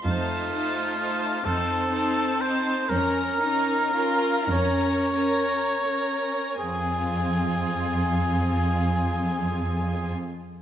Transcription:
0.04 1.27 F2 soft
0.04 1.41 A3 soft
0.04 0.50 D#4 soft
0.04 1.46 F4 medium
0.04 0.51 C5 soft
0.04 0.51 A5 soft
0.51 0.97 D#4 soft
0.51 0.97 C5 soft
0.51 0.98 A5 soft
0.98 1.43 D#4 soft
0.98 1.43 C5 soft
0.98 1.44 A5 soft
1.45 2.71 F2 soft
1.45 2.90 C4 soft
1.45 1.90 D#4 soft
1.45 2.42 A4 medium
1.45 1.90 C5 soft
1.45 1.91 A5 soft
1.91 2.39 D#4 soft
1.91 2.39 C5 soft
1.91 2.40 A5 soft
2.40 2.89 D#4 soft
2.40 2.89 C5 soft
2.40 2.91 C5 medium
2.40 2.90 A5 soft
2.90 4.29 F2 soft
2.90 3.40 C#4 soft
2.90 4.51 A#4 medium
2.90 3.39 A#4 soft
2.90 3.41 A#5 soft
3.40 3.93 C#4 soft
3.40 3.94 D#4 soft
3.40 3.93 A#4 soft
3.40 3.94 A#5 soft
3.94 4.50 C#4 soft
3.94 4.51 F4 medium
3.94 4.50 A#4 soft
3.94 4.50 A#5 soft
4.51 6.34 F2 soft
4.51 5.14 C#4 soft
4.51 5.50 C#4 soft
4.51 5.13 A#4 soft
4.51 6.55 C#5 medium
4.51 5.14 A#5 soft
5.15 5.85 C#4 soft
5.15 5.85 A#4 soft
5.15 5.86 A#5 soft
5.87 6.57 C#4 soft
5.87 6.57 A#4 soft
5.87 6.58 A#5 soft
6.58 10.14 F2 soft
6.58 10.13 C4 soft
6.58 10.13 F4 soft
6.58 10.12 G#4 soft
6.58 10.13 G#5 soft

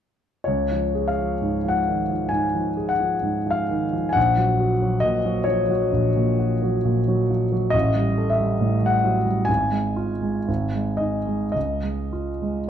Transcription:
0.44 2.29 C#2 soft
0.44 1.09 C#5 medium
0.71 1.09 F3 soft
0.95 1.33 G#4 soft
1.08 1.71 F5 medium
1.18 1.56 F3 soft
1.41 1.79 G#2 soft
1.64 2.01 F3 soft
1.68 2.31 F#5 medium
1.87 2.10 D#3 soft
2.09 2.45 F3 soft
2.29 2.68 G#2 soft
2.29 2.90 G#5 medium
2.54 2.91 F3 soft
2.77 3.14 G#4 soft
2.89 3.53 F#5 medium
2.99 3.37 F3 soft
3.22 3.60 G#2 soft
3.46 3.84 F3 soft
3.51 4.07 F5 medium
3.69 3.93 D#3 soft
3.93 4.16 F3 soft
4.09 5.01 F#5 medium
4.09 4.16 G#5 medium
4.16 5.89 A#1 soft
4.37 4.73 F#3 soft
4.60 4.95 F#4 soft
4.82 5.16 F#3 soft
5.00 5.38 A#2 soft
5.00 5.46 D#5 medium
5.25 5.61 F#3 soft
5.44 5.70 F3 soft
5.44 7.28 C#5 medium
5.69 6.07 F#3 soft
5.93 7.70 A#1 soft
6.16 6.54 A#2 soft
6.39 6.76 F#4 soft
6.62 6.99 F#3 soft
6.85 7.21 A#2 soft
7.08 7.43 F#3 soft
7.30 7.52 F3 soft
7.52 7.74 F#3 soft
7.70 9.44 A1 soft
7.70 8.31 D#5 medium
7.96 8.31 G3 soft
8.18 8.53 A4 soft
8.30 8.89 E5 medium
8.40 8.74 G3 soft
8.61 8.95 A2 soft
8.82 9.17 G3 soft
8.82 9.46 F#5 medium
9.04 9.26 F#3 soft
9.26 9.48 G3 soft
9.45 10.45 G#1 soft
9.45 10.99 G#5 medium
9.72 10.12 G#3 soft
9.96 10.37 F4 soft
10.22 10.48 G#3 soft
10.48 11.52 G#1 soft
10.74 11.16 G#3 soft
10.97 11.44 D#4 soft
10.97 11.50 D#5 medium
11.27 11.55 G#3 soft
11.52 12.69 C#2 soft
11.52 12.69 D#5 medium
11.83 12.30 G#3 soft
12.12 12.59 F4 soft
12.42 12.69 G#3 soft

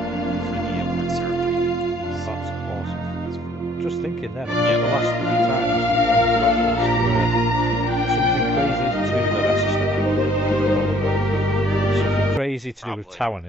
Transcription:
0.00 2.03 F1 medium
0.00 2.03 F2 medium
0.00 0.73 A#3 medium
0.00 0.73 D4 medium
0.00 3.26 F4 medium
0.00 3.25 F5 medium
0.82 2.00 F4 medium
2.04 4.23 F1 medium
2.04 4.23 F2 medium
2.04 2.86 D4 medium
2.86 3.26 D#4 medium
3.25 4.48 F4 medium
4.48 8.89 A#1 medium
4.48 4.66 F3 medium
4.48 4.66 D4 medium
4.48 5.54 F4 medium
4.48 4.66 D5 medium
4.48 4.84 D5 loud
4.67 4.85 A#3 medium
4.67 4.86 F4 medium
4.67 4.86 A#4 medium
4.86 5.04 F3 medium
4.86 5.04 D4 medium
4.86 5.04 D5 medium
4.86 5.21 D#5 medium
5.03 5.21 A#3 medium
5.03 5.21 F4 medium
5.03 5.23 A#4 medium
5.21 5.38 F3 medium
5.21 5.38 D4 medium
5.21 5.39 D5 medium
5.21 6.76 F5 loud
5.39 5.58 A#3 medium
5.39 5.57 F4 medium
5.39 5.58 A#4 medium
5.57 5.76 F3 medium
5.57 5.76 D4 medium
5.57 5.97 D4 medium
5.57 5.76 D5 medium
5.74 5.95 A#3 medium
5.74 5.95 F4 medium
5.74 5.96 A#4 medium
5.95 6.15 F3 medium
5.95 6.15 D4 medium
5.95 6.38 A#4 medium
5.95 6.16 D5 medium
6.16 6.37 A#3 medium
6.16 6.38 F4 medium
6.16 6.38 A#4 medium
6.37 6.58 F3 medium
6.37 6.58 D4 medium
6.37 6.80 A4 medium
6.37 6.59 D5 medium
6.58 6.79 A#3 medium
6.58 6.78 F4 medium
6.58 6.80 A#4 medium
6.77 6.96 F3 medium
6.77 6.96 D4 medium
6.77 7.18 G4 medium
6.77 6.97 D5 medium
6.77 7.89 A#5 medium
6.97 7.16 A#3 medium
6.97 7.17 F4 medium
6.97 7.18 A#4 medium
7.16 7.35 F3 medium
7.16 7.36 D4 medium
7.16 7.54 F4 medium
7.16 7.35 D5 medium
7.35 7.54 A#3 medium
7.35 7.54 F4 medium
7.35 7.53 A#4 medium
7.53 7.70 F3 medium
7.53 7.70 D4 medium
7.53 8.90 D4 medium
7.53 7.70 D5 medium
7.71 7.89 A#3 medium
7.71 7.89 F4 medium
7.71 7.89 A#4 medium
7.88 8.06 F3 medium
7.88 8.06 D4 medium
7.88 8.07 D5 medium
7.88 8.58 G5 loud
8.05 8.23 A#3 medium
8.05 8.23 F4 medium
8.05 8.23 A#4 medium
8.22 8.39 F3 medium
8.22 8.39 D4 medium
8.22 8.39 D5 medium
8.40 8.58 A#3 medium
8.40 8.57 F4 medium
8.40 8.58 A#4 medium
8.57 8.75 F3 medium
8.57 8.75 D4 medium
8.57 8.75 D5 medium
8.57 8.93 F5 medium
8.74 8.93 A#3 medium
8.74 8.93 F4 medium
8.74 8.92 A#4 medium
8.92 12.37 G1 medium
8.92 9.09 G3 medium
8.92 9.27 D#4 medium
8.92 9.09 D#4 medium
8.92 9.10 G4 medium
8.92 9.98 D#5 loud
9.11 9.28 A#3 medium
9.11 9.28 G4 medium
9.11 9.29 A#4 medium
9.28 9.46 G3 medium
9.28 9.46 D#4 medium
9.28 9.63 F4 medium
9.28 9.46 G4 medium
9.46 9.63 A#3 medium
9.46 9.63 G4 medium
9.46 9.64 A#4 medium
9.63 9.79 G3 medium
9.63 9.79 D#4 medium
9.63 9.98 G4 medium
9.63 9.81 G4 medium
9.81 9.98 A#3 medium
9.81 9.98 G4 medium
9.81 9.98 A#4 medium
9.98 10.15 G3 medium
9.98 10.15 D#4 medium
9.98 11.00 D#4 medium
9.98 10.16 G4 medium
9.98 11.01 C5 loud
10.16 10.32 A#3 medium
10.16 10.32 G4 medium
10.16 10.33 A#4 medium
10.33 10.49 G3 medium
10.33 10.48 D#4 medium
10.33 10.49 G4 medium
10.51 10.67 A#3 medium
10.51 10.67 G4 medium
10.51 10.68 A#4 medium
10.68 10.84 G3 medium
10.68 10.84 D#4 medium
10.68 10.84 G4 medium
10.84 11.01 A#3 medium
10.84 11.01 G4 medium
10.84 11.01 A#4 medium
11.00 11.16 G3 medium
11.00 11.15 D#4 medium
11.00 11.98 G4 medium
11.00 11.17 G4 medium
11.00 11.67 A#4 medium
11.17 11.33 A#3 medium
11.17 11.33 G4 medium
11.17 11.35 A#4 medium
11.33 11.49 G3 medium
11.33 11.49 D#4 medium
11.33 11.51 G4 medium
11.50 11.66 A#3 medium
11.50 11.67 G4 medium
11.50 11.67 A#4 medium
11.66 11.82 G3 medium
11.66 11.82 D#4 medium
11.66 11.83 G4 medium
11.66 11.99 D5 medium
11.83 12.00 A#3 medium
11.83 12.00 G4 medium
11.83 12.01 A#4 medium
12.01 12.18 G3 medium
12.01 12.18 D#4 medium
12.01 12.18 G4 medium
12.01 12.35 A#4 medium
12.01 12.37 D#5 medium
12.18 12.35 A#3 medium
12.18 12.35 G4 medium
12.18 12.35 A#4 medium

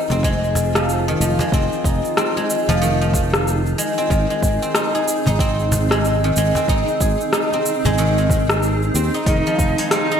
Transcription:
0.00 1.07 D#3 medium
0.00 0.74 F3 medium
0.00 0.23 G#3 medium
0.00 0.11 C4 medium
0.00 1.85 D#4 medium
0.00 10.20 D#4 medium
0.00 5.17 F4 medium
0.00 10.20 G#4 medium
0.00 1.03 C5 medium
0.10 1.14 F1 medium
0.10 1.53 C4 medium
0.10 cajon bass medium
0.10 cajon slap medium
0.10 cabasa soft
0.23 1.09 G#3 medium
0.23 kick medium
0.23 cabasa soft
0.44 cabasa soft
0.55 cajon bass medium
0.55 cabasa medium
0.75 1.09 F3 medium
0.75 cross-stick medium
0.75 cabasa soft
0.89 cabasa soft
1.08 2.80 D#3 medium
1.08 cabasa soft
1.20 1.34 F1 medium
1.20 2.68 F3 medium
1.20 cabasa medium
1.39 2.36 G#3 medium
1.39 cajon bass medium
1.39 cajon slap medium
1.39 cabasa soft
1.52 1.66 F1 medium
1.52 2.17 C4 medium
1.52 kick loud
1.52 cabasa soft
1.72 cabasa soft
1.84 1.99 F1 medium
1.84 4.56 D#4 medium
1.84 kick loud
1.84 cabasa medium
2.05 cabasa soft
2.17 3.97 C4 medium
2.17 cross-stick medium
2.17 cabasa soft
2.37 2.87 G#3 medium
2.37 cajon slap soft
2.37 cabasa soft
2.50 cabasa medium
2.68 3.73 F1 medium
2.68 2.87 F3 loud
2.68 cajon bass medium
2.68 cajon slap medium
2.68 cabasa soft
2.82 4.09 D#3 medium
2.82 cabasa soft
3.01 4.16 F3 medium
3.01 cabasa soft
3.14 cajon bass medium
3.14 kick loud
3.14 cabasa medium
3.34 cross-stick medium
3.34 cabasa soft
3.48 cabasa soft
3.66 cabasa soft
3.78 4.16 G#3 medium
3.78 cabasa medium
3.98 4.62 C4 medium
3.98 cabasa soft
4.10 4.25 G#1 medium
4.10 6.23 D#3 medium
4.10 10.20 C4 medium
4.10 kick loud
4.10 cabasa soft
4.30 5.91 G#3 medium
4.30 cabasa soft
4.42 4.57 G#1 medium
4.42 kick loud
4.42 cabasa medium
4.62 5.40 C4 medium
4.62 cabasa soft
4.75 5.27 D#4 medium
4.75 cross-stick medium
4.75 cabasa soft
4.95 7.01 G#4 medium
4.95 cabasa soft
5.08 cabasa medium
5.26 6.31 G#1 medium
5.26 6.69 D#4 medium
5.26 cajon bass medium
5.26 cajon slap medium
5.26 cabasa soft
5.39 6.56 C4 loud
5.39 kick loud
5.39 cabasa soft
5.59 cabasa soft
5.72 cajon bass loud
5.72 cabasa medium
5.91 6.25 G#3 medium
5.91 cross-stick medium
5.91 cabasa soft
6.05 cabasa soft
6.24 7.97 D#3 medium
6.24 cabasa soft
6.36 6.51 G#1 medium
6.36 7.84 G#3 medium
6.36 cabasa medium
6.55 7.53 C4 medium
6.55 cajon bass medium
6.55 cajon slap medium
6.55 cabasa soft
6.68 6.83 G#1 medium
6.68 7.34 D#4 loud
6.68 kick loud
6.68 cabasa soft
6.88 cabasa soft
7.01 7.15 G#1 medium
7.01 9.29 G#4 medium
7.01 kick loud
7.01 cabasa medium
7.21 cabasa soft
7.33 9.14 D#4 medium
7.33 cross-stick medium
7.33 cabasa soft
7.52 8.95 C4 medium
7.52 cajon slap soft
7.52 cabasa soft
7.66 cabasa medium
7.85 8.89 G#1 medium
7.85 8.03 G#3 loud
7.85 cajon bass medium
7.85 cajon slap medium
7.85 cabasa soft
7.98 9.26 D#3 medium
7.98 cabasa soft
8.18 9.32 G#3 medium
8.18 cabasa soft
8.30 kick loud
8.30 cajon bass medium
8.30 cabasa medium
8.50 cross-stick medium
8.50 cabasa soft
8.63 cabasa soft
8.82 cabasa soft
8.94 9.08 D#2 medium
8.94 9.91 C4 medium
8.94 cabasa medium
9.14 10.11 D#4 medium
9.14 cabasa soft
9.26 9.41 F1 medium
9.26 10.20 D#3 medium
9.26 9.87 D#4 loud
9.26 kick loud
9.26 open hi-hat soft
9.26 cabasa soft
9.46 10.20 F3 medium
9.46 10.20 F4 medium
9.46 cabasa soft
9.59 9.73 F1 medium
9.59 kick loud
9.59 cabasa medium
9.78 10.20 G#3 medium
9.78 open hi-hat medium
9.78 cabasa soft
9.91 10.20 C4 medium
9.91 10.20 D#4 loud
9.91 cross-stick medium
9.91 open hi-hat soft
9.91 cabasa soft
10.11 10.20 D#4 medium
10.11 cabasa soft

